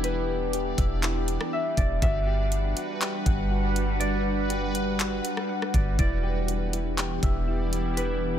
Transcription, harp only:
0.03 2.08 B4 loud
1.53 2.02 E5 medium
1.77 3.62 D5 medium
2.02 3.97 E5 loud
4.00 5.74 D5 loud
5.74 5.99 D5 medium
5.99 7.93 D5 loud
7.97 8.39 B4 loud

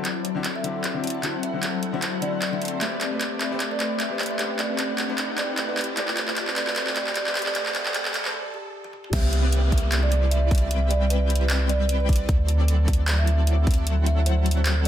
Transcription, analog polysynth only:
0.00 1.02 F#3 medium
0.00 1.02 C4 medium
0.00 1.02 E4 medium
0.00 1.02 A4 medium
0.00 1.02 D5 medium
1.04 1.21 F#3 loud
1.04 1.21 C4 medium
1.04 1.21 E4 medium
1.04 1.21 A4 medium
1.04 1.21 D5 loud
1.23 2.59 F#3 medium
1.23 2.59 C4 medium
1.23 2.59 E4 medium
1.23 2.59 A4 medium
1.23 2.59 F#5 loud
2.61 2.79 F#3 medium
2.61 2.79 C4 medium
2.61 2.79 E4 medium
2.61 2.79 A4 medium
2.61 2.79 C5 loud
2.81 4.17 A3 medium
2.81 4.17 C4 medium
2.81 4.17 G4 medium
2.81 4.17 B4 medium
2.81 4.17 D5 medium
4.19 4.37 A3 loud
4.19 4.37 C4 medium
4.19 4.37 G4 medium
4.19 4.37 B4 medium
4.19 4.37 D5 loud
4.39 5.75 A3 medium
4.39 5.75 C4 medium
4.39 5.75 G4 medium
4.39 5.75 B4 medium
4.39 5.75 F#5 loud
5.77 5.95 A3 medium
5.77 5.95 C4 medium
5.77 5.95 G4 medium
5.77 5.95 B4 medium
5.77 5.95 D5 medium
5.97 7.33 A3 medium
5.97 7.33 C4 medium
5.97 7.33 G4 medium
5.97 7.33 B4 medium
5.97 7.33 D5 medium
7.35 7.53 A3 medium
7.35 7.53 C4 medium
7.35 7.53 G4 medium
7.35 7.53 B4 medium
7.35 7.53 D5 loud
7.55 8.34 A3 loud
7.55 8.34 C4 medium
7.55 8.34 G4 medium
7.55 8.34 B4 medium
7.55 8.34 F#5 loud
9.13 10.49 G3 medium
9.13 10.49 C4 medium
9.13 10.49 E4 medium
9.13 10.49 B4 medium
9.13 10.49 D5 medium
10.51 10.69 G3 loud
10.51 10.69 C4 medium
10.51 10.69 E4 medium
10.51 10.69 B4 medium
10.51 10.69 D5 loud
10.71 12.07 G3 medium
10.71 12.07 C4 medium
10.71 12.07 E4 medium
10.71 12.07 B4 medium
10.71 12.07 G5 loud
12.09 12.27 G3 medium
12.09 12.27 C4 medium
12.09 12.27 E4 medium
12.09 12.27 B4 medium
12.09 12.27 D5 loud
12.29 13.65 F#3 medium
12.29 13.65 C4 medium
12.29 13.65 E4 medium
12.29 13.65 A4 medium
13.67 13.85 F#3 medium
13.67 13.85 C4 medium
13.67 13.85 E4 medium
13.67 13.85 A4 medium
13.67 13.85 D5 loud
13.86 14.87 F#3 loud
13.86 14.87 C4 medium
13.86 14.87 E4 medium
13.86 14.87 A4 medium
13.86 14.87 F#5 loud

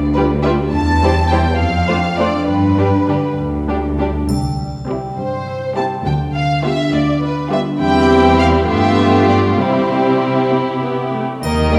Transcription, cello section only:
0.00 0.58 D2 soft
0.73 1.45 E2 soft
1.59 2.33 F2 soft
2.48 3.23 G2 soft
3.38 4.13 D2 soft
4.28 5.00 C2 soft
5.18 5.89 G2 soft
6.06 6.76 D2 soft
6.93 7.63 D2 soft
7.80 8.64 E2 soft
8.68 9.57 G2 soft
9.58 11.22 C3 soft
11.44 11.79 D#3 soft

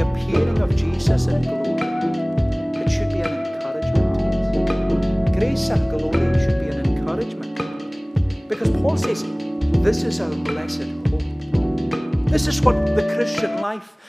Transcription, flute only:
1.09 1.15 E5 loud
1.32 1.37 D5 medium
1.45 1.83 E5 loud
1.81 2.20 F#5 loud
2.18 6.14 E5 medium
6.15 6.82 C#5 medium
12.65 13.39 D5 loud
13.37 13.63 E5 loud

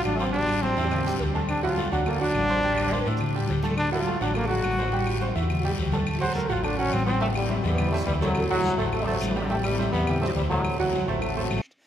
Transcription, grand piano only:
0.00 0.15 F#3 medium
0.00 0.15 F#4 medium
0.00 0.15 F#5 medium
0.20 0.32 C4 medium
0.20 0.32 C5 medium
0.20 0.32 C6 medium
0.34 0.58 G3 medium
0.34 0.58 G4 medium
0.34 0.58 G5 medium
0.63 0.75 C4 medium
0.63 0.75 C5 medium
0.63 0.75 C6 medium
0.78 1.01 E4 medium
0.78 1.01 E5 medium
0.78 1.01 E6 medium
1.06 1.29 G3 medium
1.06 1.30 G4 medium
1.06 1.30 G5 loud
1.35 1.58 A3 medium
1.35 1.58 A4 medium
1.35 1.59 A5 medium
1.63 1.75 F#3 loud
1.63 1.75 F#4 loud
1.63 1.75 F#5 loud
1.77 1.89 A3 medium
1.77 1.89 A4 medium
1.77 1.89 A5 medium
1.92 2.04 F#3 medium
1.92 2.04 F#4 medium
1.92 2.04 F#5 medium
2.07 2.18 A3 medium
2.07 2.18 A4 medium
2.07 2.19 A5 medium
2.21 2.44 F#3 medium
2.21 2.44 F#4 medium
2.21 2.45 F#5 medium
2.50 2.61 C4 medium
2.50 2.61 C5 medium
2.50 2.62 C6 medium
2.64 2.87 G3 medium
2.64 2.87 G4 medium
2.64 2.87 G5 medium
2.92 3.04 C4 medium
2.92 3.04 C5 medium
2.92 3.04 C6 medium
3.07 3.30 E4 medium
3.07 3.30 E5 medium
3.07 3.31 E6 medium
3.35 3.58 G3 medium
3.35 3.59 G4 loud
3.35 3.59 G5 medium
3.63 3.87 A3 medium
3.63 3.87 A4 medium
3.63 3.87 A5 medium
3.92 4.04 F#3 loud
3.92 4.04 F#4 medium
3.92 4.04 F#5 loud
4.06 4.18 A3 medium
4.06 4.18 A4 medium
4.06 4.19 A5 medium
4.21 4.33 F#3 medium
4.21 4.33 F#4 medium
4.21 4.33 F#5 medium
4.35 4.47 A3 medium
4.35 4.47 A4 medium
4.35 4.47 A5 medium
4.50 4.73 F#3 medium
4.50 4.73 F#4 medium
4.50 4.74 F#5 medium
4.79 4.90 C4 medium
4.79 4.90 C5 medium
4.79 4.90 C6 medium
4.92 5.16 G3 medium
4.92 5.16 G4 medium
4.92 5.16 G5 medium
5.21 5.33 C4 medium
5.21 5.33 C5 medium
5.21 5.33 C6 medium
5.35 5.59 E4 medium
5.35 5.59 E5 medium
5.35 5.59 E6 medium
5.64 5.88 G3 medium
5.64 5.88 G4 medium
5.64 5.88 G5 medium
5.93 6.16 A3 medium
5.93 6.16 A4 medium
5.93 6.16 A5 medium
6.21 6.33 F#3 loud
6.21 6.33 F#4 loud
6.21 6.33 F#5 loud
6.35 6.47 A3 medium
6.35 6.47 A4 medium
6.35 6.47 A5 medium
6.49 6.61 F#3 medium
6.49 6.61 F#4 medium
6.49 6.61 F#5 medium
6.64 6.76 A3 medium
6.64 6.76 A4 medium
6.64 6.76 A5 medium
6.79 7.02 F#3 medium
6.79 7.02 F#4 medium
6.79 7.02 F#5 medium
7.07 7.19 C4 medium
7.07 7.19 C5 medium
7.07 7.19 C6 medium
7.21 7.45 G3 medium
7.21 7.45 G4 medium
7.21 7.45 G5 medium
7.50 7.73 C4 medium
7.50 7.74 C5 medium
7.50 7.74 E5 medium
7.79 7.91 G3 medium
7.79 7.91 G4 medium
7.79 7.91 G5 medium
7.93 8.17 C4 medium
7.93 8.17 C5 medium
7.93 8.17 E5 medium
8.22 8.45 A3 medium
8.22 8.45 A4 medium
8.22 8.45 C5 medium
8.51 8.74 F#3 loud
8.51 8.74 F#4 loud
8.51 8.74 F#5 loud
8.79 9.02 A3 medium
8.79 9.02 A4 medium
8.79 9.03 C5 medium
9.07 9.31 A3 medium
9.07 9.31 A4 medium
9.07 9.31 C5 medium
9.36 9.48 G3 loud
9.36 9.48 G4 medium
9.36 9.48 G5 medium
9.50 9.74 G3 medium
9.50 9.74 G4 medium
9.50 9.74 G5 medium
9.79 10.02 C4 medium
9.79 10.02 C5 medium
9.79 10.03 E5 medium
10.08 10.19 G3 medium
10.08 10.20 G4 medium
10.08 10.20 G5 medium
10.22 10.45 C4 medium
10.22 10.45 C5 medium
10.22 10.46 E5 medium
10.50 10.74 A3 medium
10.50 10.74 A4 medium
10.50 10.74 C5 medium
10.79 11.02 F#3 loud
10.79 11.03 F#4 loud
10.79 11.03 F#5 loud
11.08 11.31 A3 medium
11.08 11.31 A4 medium
11.08 11.31 C5 medium
11.37 11.60 A3 medium
11.37 11.60 A4 medium
11.37 11.60 C5 medium

